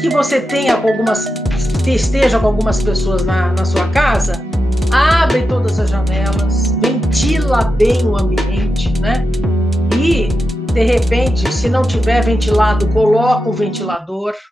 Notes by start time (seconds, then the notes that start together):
Already playing: D#3 A3 B3 F#4
0.11 D#5 C7, closed hi-hat
0.30 closed hi-hat
0.49 F#5 B6, closed hi-hat
0.56 closed hi-hat
0.62 closed hi-hat
0.68 D#5, snare, closed hi-hat
0.87 E5 A6
1.06 F#5 F#6, closed hi-hat
1.26 D#5, closed hi-hat, open hi-hat
1.36 closed hi-hat
1.45 E1 E3 G3 B3 F#4, closed hi-hat
1.65 closed hi-hat
1.70 closed hi-hat
1.74 E2, closed hi-hat
1.79 closed hi-hat
1.84 closed hi-hat
1.94 G1
2.03 G1, closed hi-hat
2.22 snare, closed hi-hat
2.42 E1
2.61 closed hi-hat
2.71 E1
2.80 closed hi-hat
2.99 closed hi-hat
3.19 closed hi-hat
3.28 E2
3.57 closed hi-hat
3.76 snare, closed hi-hat
3.96 E1, closed hi-hat
4.15 E1, closed hi-hat
4.24 closed hi-hat
4.34 closed hi-hat
4.53 B1 D#3 A3, closed hi-hat
4.72 closed hi-hat
4.77 closed hi-hat
4.82 B1, closed hi-hat
4.87 closed hi-hat
4.92 closed hi-hat
5.11 B1, closed hi-hat
5.30 D#3, snare, closed hi-hat
5.40 B1
5.49 F#2
5.68 closed hi-hat
5.78 B1
5.88 closed hi-hat
6.07 closed hi-hat
6.26 closed hi-hat
6.33 B1, closed hi-hat
6.39 closed hi-hat
6.65 closed hi-hat
6.84 snare, closed hi-hat
7.03 B1, closed hi-hat
7.13 closed hi-hat
7.22 A1, closed hi-hat
7.29 closed hi-hat
7.35 closed hi-hat
7.42 closed hi-hat
7.48 closed hi-hat
7.54 closed hi-hat
7.61 E1 E3 G3, closed hi-hat
7.80 closed hi-hat
7.85 closed hi-hat
7.90 E2, closed hi-hat
7.95 closed hi-hat
7.99 closed hi-hat
8.09 G1
8.19 G1, closed hi-hat
8.38 snare, closed hi-hat
8.57 E1
8.76 closed hi-hat
8.86 E1
8.95 closed hi-hat
9.15 closed hi-hat
9.34 closed hi-hat
9.44 E2
9.73 closed hi-hat
9.91 snare, closed hi-hat
10.11 E1, closed hi-hat
10.30 E1, closed hi-hat
10.40 closed hi-hat
10.49 closed hi-hat
10.69 B1 D#3 A3 B3 F#4, closed hi-hat
10.88 closed hi-hat
10.93 closed hi-hat
10.97 B1, closed hi-hat
11.02 closed hi-hat
11.07 closed hi-hat
11.26 B1, closed hi-hat
11.45 D#3, snare, closed hi-hat
11.55 B1
11.65 F#2
11.84 closed hi-hat
11.94 B1
12.03 closed hi-hat
12.22 closed hi-hat
12.42 closed hi-hat
12.48 B1, closed hi-hat
12.55 closed hi-hat
12.80 closed hi-hat
13.76 closed hi-hat